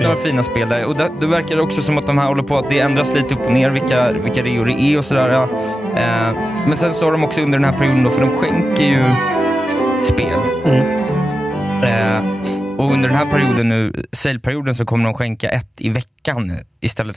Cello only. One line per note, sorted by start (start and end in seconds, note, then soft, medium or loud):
0.00 0.68 A3 soft
0.72 1.20 A3 soft
1.18 2.31 G3 soft
2.63 2.72 E4 medium
2.73 2.94 D4 medium
2.94 3.26 C4 medium
3.28 3.36 B3 medium
3.36 3.56 A3 medium
3.57 3.65 G3 medium
3.81 4.01 C4 medium
4.00 4.25 A3 medium
4.23 4.87 G3 medium
5.19 5.23 C4 medium
5.31 5.53 B3 medium
5.51 5.84 A3 medium
5.83 5.95 G3 medium
5.93 6.14 F3 medium
6.14 6.22 E3 medium
6.37 6.58 A3 medium
6.57 6.79 F3 medium
6.78 7.42 E3 medium
7.74 7.87 E4 medium
7.85 8.06 D4 medium
8.07 8.38 C4 medium
8.41 8.49 B3 medium
8.50 8.72 A3 medium
8.71 8.92 G3 medium
9.03 9.14 G4 medium
9.13 9.33 F#4 medium
9.32 9.65 E4 loud
9.68 9.72 D4 medium
9.79 10.01 C4 medium
10.00 10.21 B3 medium
10.33 10.37 C4 medium
10.43 10.51 B3 medium
10.65 11.01 A3 medium
10.99 11.09 G3 medium
11.10 11.30 F#3 medium
11.30 11.38 A3 medium
11.54 12.42 G3 medium
12.88 13.08 B2 medium
13.10 13.29 D3 medium
13.30 13.38 G3 medium
13.50 13.57 F#3 medium